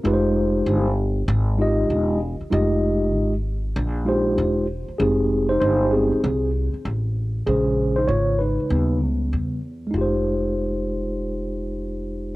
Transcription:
X:1
M:4/4
L:1/16
Q:"Swing 16ths" 1/4=97
K:Fm
V:1 name="Tine electric piano"
[A,EFG=Bc]4- [A,EFGBc] z4 z [A,EFGe]4 z2 | [G,A,EFGe]4- [G,A,EFGe] z4 z [A,EFGc]4 z2 | [CA]3 [Ec] [Ec]2 [CA]4 z6 | [DA]3 [Ec] [Fd]2 [E=B]4 z6 |
[A,EFGc]16 |]
V:2 name="Tine electric piano"
z16 | z16 | [A,EG]6 [A,EG]2 z8 | [D,A,c]8 [D,G,=B,]6 z2 |
z16 |]
V:3 name="Upright bass" clef=bass
F,,,4 G,,,4 A,,,4 =E,,,3 z | F,,,4 A,,,4 B,,,4 =E,,,3 z | F,,,4 G,,,3 z C,,3 z =A,,,4 | B,,,4 A,,,3 z E,,2 D,,2 =E,,4 |
F,,,16 |]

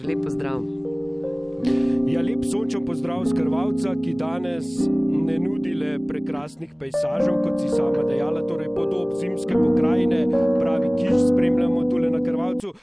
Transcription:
X:1
M:4/4
L:1/16
Q:"Swing" 1/4=76
K:Eb
V:1 name="Tine electric piano"
z4 B2 c3 z6 z | z16 | z2 d2 c2 B6 G4 | B4 _d4 =B6 z2 |]
V:2 name="Tine electric piano"
[E,,E,F,DG]8 [=A,,=E,=B,^CG]8 | [A,,F,B,CA]8 [B,,F,A,CDG]8 | z4 [F,G,B,D]12 | [_G,B,_CE]8 [F,=A,=B,D]8 |]
V:3 name="Upright bass" clef=bass
z16 | z16 | E,,4- (3E,,2 F,,2 D,,2 B,,,8 | A,,,4- (3A,,,2 B,,,2 A,,,2 G,,,6 z2 |]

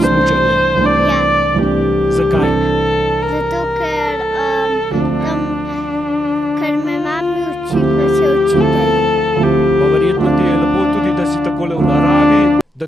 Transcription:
X:1
M:3/4
L:1/8
Q:1/4=73
K:Dm
V:1 name="Viola"
c2 d2 G2 | A2 B2 A2 | D4 F2 | G2 A2 G2 |
D3 z D2 |]
V:2 name="Grand piano"
[C,,E,A,CD]2 [C,,E,A,CD]2 [C,,E,A,CD]2 | [C,,E,CD]6 | [D,,F,A,CD]6 | [D,,F,A,CE]2 [D,,F,A,CE]2 [D,,F,A,CE]2 |
[D,,F,A,CF]4 [D,,F,A,CF]2 |]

